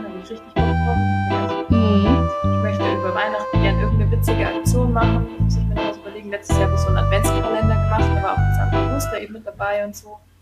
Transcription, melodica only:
0.58 G5
1.34 E5
1.72 D5
2.83 C5
6.54 D5
7.28 E5
8.01 G5
8.38 F#5
8.75 E5

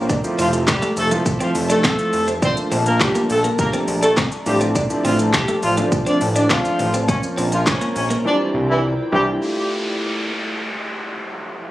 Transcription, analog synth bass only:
Already playing: A#1
0.39 F1
0.97 F1
1.55 F1
2.13 F1
2.72 A#1
3.30 A#1
3.88 A#1
4.46 A1
5.05 A1
5.63 A1
6.21 A1
6.79 A1
7.38 A#1
7.96 A#1
8.54 C2
9.12 C2

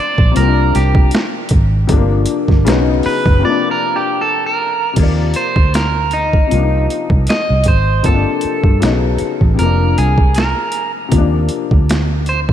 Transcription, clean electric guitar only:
0.00 D5
0.37 A#4
0.76 G4
3.06 B4
3.45 D5
3.71 A#4
3.96 G4
4.21 A4
4.46 A#4
5.36 C5
5.75 A#4
6.13 D#4
7.29 D#5
7.68 C5
8.06 A4
9.59 A#4
9.98 G#4
10.36 A#4
12.29 C5

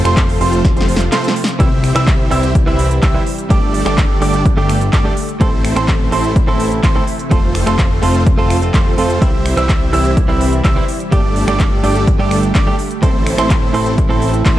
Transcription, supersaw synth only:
0.05 A3 C4 F4 A4 C5
0.41 A3 C4 F4 A4 C5
0.77 A3 C4 F4 A4 C5
1.12 A3 C4 F4 A4 C5
1.60 C4 E4 G4 C5 E5
1.96 C4 E4 G4 C5 E5
2.31 C4 E4 G4 C5 E5
2.67 C4 E4 G4 C5 E5
3.03 C4 E4 G4 C5 E5
3.50 A3 D4 G4 A4 D5
3.86 A3 D4 G4 A4 D5
4.21 A3 D4 G4 A4 D5
4.57 A3 D4 G4 A4 D5
4.93 A3 D4 G4 A4 D5
5.41 A3 C4 E4 A4 C5
5.76 A3 C4 E4 A4 C5
6.12 A3 C4 E4 A4 C5
6.48 A3 C4 E4 A4 C5
6.83 A3 C4 E4 A4 C5
7.31 A3 C4 F4 A4 C5
7.67 A3 C4 F4 A4 C5
8.03 A3 C4 F4 A4 C5
8.38 A3 C4 F4 A4 C5
8.74 A3 C4 F4 A4 C5
8.98 A3 C4 F4 A4 C5
9.22 C4 E4 G4 C5 E5
9.57 C4 E4 G4 C5 E5
9.93 C4 E4 G4 C5 E5
10.29 C4 E4 G4 C5 E5
10.65 C4 E4 G4 C5 E5
11.12 A3 D4 G4 A4 D5
11.48 A3 D4 G4 A4 D5
11.84 A3 D4 G4 A4 D5
12.19 A3 D4 G4 A4 D5
12.55 A3 D4 G4 A4 D5
13.03 A3 C4 E4 A4 C5
13.38 A3 C4 E4 A4 C5
13.74 A3 C4 E4 A4 C5
14.10 A3 C4 E4 A4 C5
14.46 A3 C4 E4 A4 C5

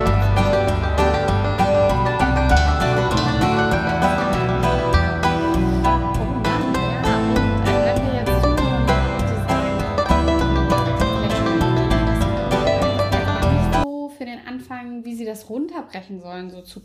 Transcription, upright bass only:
0.06 G1
0.67 D2
1.29 G1
1.59 A1
1.89 B1
2.20 C2
2.51 D2
2.81 B1
3.12 C2
3.41 D2
3.72 E2
4.33 B1
4.93 E2
5.54 B1
6.14 A1
6.75 B1
7.05 A1
7.36 G1
7.96 A1
8.27 B1
8.58 C2
9.19 G1
9.79 E2
10.09 D2
10.39 C2
10.69 B1
11.00 A1
11.61 B1
11.90 A1
12.21 G1
12.82 G1
13.13 F#1
13.42 E1

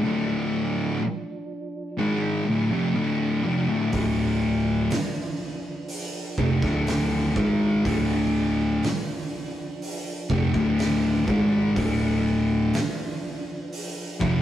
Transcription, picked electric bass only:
3.93 D1
6.38 F1
6.62 D1
7.36 G#1
7.85 D1
10.29 F1
10.54 D1
11.28 G#1
11.76 D1
14.21 F1

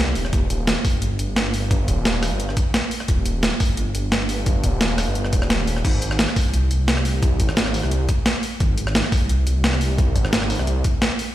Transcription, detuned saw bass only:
Already playing: C2
0.16 D#1
0.33 D#1
0.94 G1
1.19 G1
1.88 D#1
2.31 G1
3.08 D#1
3.69 G1
3.95 G1
4.64 D#1
5.07 G1
5.33 D#1
5.85 G#1
6.45 C2
6.71 C2
7.40 G#1
7.84 C2
8.60 G#1
9.22 C2
9.47 C2
10.16 G#1
10.59 C2

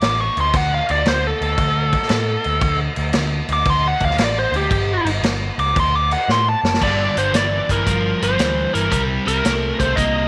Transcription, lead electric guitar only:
Already playing: D6
0.21 C#6
0.41 C6
0.56 F#5
0.74 F5
0.91 D5
1.08 C5
1.27 A4
3.53 D6
3.70 C6
3.88 F#5
4.05 F5
4.24 D5
4.39 C5
4.56 G4
5.60 D6
5.80 C6
5.96 D6
6.12 F#5
6.31 C6
6.49 A5
6.83 D5
7.18 C5
7.36 D5
7.71 A#4
8.24 C5
8.74 A#4
8.92 A#4
9.28 A#4
9.80 C5
9.96 D#5

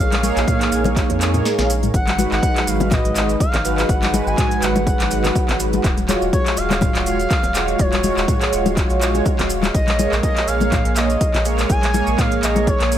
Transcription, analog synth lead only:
Already playing: F5
1.95 F#5
2.32 F#5
2.68 F5
2.92 D#5
3.41 F5
3.89 F#5
4.27 G#5
4.62 F#5
6.33 C#5
6.57 F5
7.07 F5
7.80 C#5
9.75 D#5
10.23 D#5
10.47 F5
10.96 D#5
11.70 G#5
12.19 F5
12.43 D#5
12.68 C#5

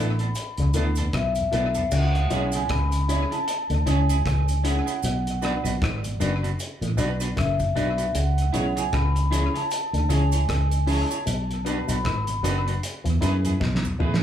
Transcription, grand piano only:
Already playing: D4 E4 A4 B4
0.73 D4 E4 A4 B4
1.51 D4 E4 A4 B4
2.30 C#4 E4 G#4 C#5
3.08 C#4 E4 G#4 C#5
3.86 C#4 E4 G#4 C#5
4.64 C#4 E4 G#4 C#5
5.41 D4 F#4 B4 D5
6.20 D4 F#4 B4 D5
6.97 D4 F#4 B4 D5
7.75 D4 F#4 B4 D5
8.53 C#4 E4 G#4 C#5
9.31 C#4 E4 G#4 C#5
10.09 C#4 E4 G#4 C#5
10.86 C#4 E4 G#4 C#5
11.65 B3 D4 F#4 B4
12.43 B3 D4 F#4 B4
13.21 B3 E4 G#4 B4
13.99 B3 E4 G#4 B4

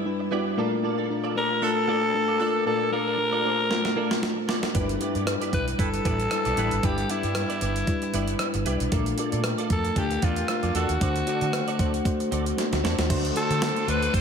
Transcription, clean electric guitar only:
0.19 muted clean electric guitar stroke
0.31 B3 E4 G4 D5
0.45 muted clean electric guitar stroke
0.57 A#3 F4 A4 D5
0.71 muted clean electric guitar stroke
0.83 A#3 F4 A4 D5
0.98 A#3 F4 A4 D5
1.10 muted clean electric guitar stroke
1.24 A#3 F4 A4 D5
1.35 A#3 F4 A4 D5
1.50 muted clean electric guitar stroke
1.62 muted clean electric guitar stroke
1.76 muted clean electric guitar stroke
1.87 A#3 F4 A4 D5
2.02 muted clean electric guitar stroke
2.14 muted clean electric guitar stroke
2.28 A#3 F4 A4 D5
2.39 A#3 F4 A4 D5
2.54 muted clean electric guitar stroke
2.66 A#3 F4 A4 D5
2.80 muted clean electric guitar stroke
2.92 A#3 F4 A4 D5
3.06 A#3 F4 A4 D5
3.18 muted clean electric guitar stroke
3.32 A#3 F4 A4 D5
3.44 A#3 F4 A4 D5
3.58 muted clean electric guitar stroke
3.85 muted clean electric guitar stroke
3.96 A#3 F4 A4 D5
4.11 muted clean electric guitar stroke
4.36 muted clean electric guitar stroke
4.48 A#3 F4 A4 D5
4.62 muted clean electric guitar stroke
4.74 B3 E4 G4 D5
4.88 muted clean electric guitar stroke
5.00 B3 E4 G4 D5
5.15 B3 E4 G4 D5
5.27 muted clean electric guitar stroke
5.41 B3 E4 G4 D5
5.53 B3 E4 G4 D5
5.67 muted clean electric guitar stroke
5.79 muted clean electric guitar stroke
5.93 muted clean electric guitar stroke
6.05 B3 E4 G4 D5
6.19 muted clean electric guitar stroke
6.31 muted clean electric guitar stroke
6.45 B3 E4 G4 D5
6.57 B3 E4 G4 D5
6.71 muted clean electric guitar stroke
6.83 B3 E4 G4 D5
6.97 muted clean electric guitar stroke
7.09 B3 E4 G4 D5
7.23 B3 E4 G4 D5
7.49 B3 E4 G4 D5
7.61 B3 E4 G4 D5
7.76 muted clean electric guitar stroke
7.88 muted clean electric guitar stroke
8.02 muted clean electric guitar stroke
8.13 B3 E4 G4 D5
8.28 muted clean electric guitar stroke
8.54 muted clean electric guitar stroke
8.65 B3 E4 G4 D5
8.80 muted clean electric guitar stroke
8.92 A#3 F4 A4 D5
9.06 muted clean electric guitar stroke
9.18 A#3 F4 A4 D5
9.31 A#3 F4 A4 D5
9.58 A#3 F4 A4 D5
9.70 A#3 F4 A4 D5
9.84 muted clean electric guitar stroke
9.96 muted clean electric guitar stroke
10.10 muted clean electric guitar stroke
10.22 A#3 F4 A4 D5
10.37 muted clean electric guitar stroke
10.49 muted clean electric guitar stroke
10.63 A#3 F4 A4 D5
10.74 A#3 F4 A4 D5
10.89 muted clean electric guitar stroke
11.01 C4 F#4 A4 D5
11.15 muted clean electric guitar stroke
11.27 C4 F#4 A4 D5
11.41 C4 F#4 A4 D5
11.53 muted clean electric guitar stroke
11.68 C4 F#4 A4 D5
11.79 C4 F#4 A4 D5
11.94 muted clean electric guitar stroke
12.05 muted clean electric guitar stroke
12.20 muted clean electric guitar stroke
12.31 C4 F#4 A4 D5
12.46 muted clean electric guitar stroke
12.72 muted clean electric guitar stroke
12.83 C4 F#4 A4 D5
12.98 muted clean electric guitar stroke
13.09 A3 D4 F#4 C5
13.35 A3 D4 F#4 C5
13.50 A3 D4 F#4 C5
13.61 muted clean electric guitar stroke
13.75 muted clean electric guitar stroke
13.87 A3 D4 F#4 C5
14.02 A3 D4 F#4 C5

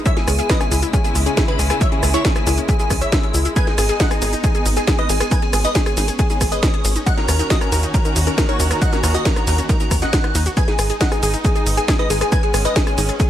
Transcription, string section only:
Already playing: G#3 B3
0.06 C#3 E4
1.81 A#3
3.56 B3 D#4
5.31 C#4
7.07 D#3 A#3 F#4
10.57 G#3 B3 D#4
12.32 C#4

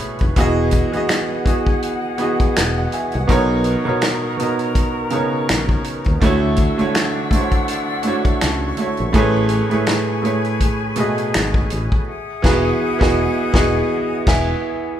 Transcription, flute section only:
Already playing: G#4 G#5 B5
0.37 G#4 F#5 D#6
3.28 A#4 A#5 C#6
6.21 D4 F#5 C#6 E6
9.14 G#4 G#5 B5
12.06 G#4 E5 F#5 D#6

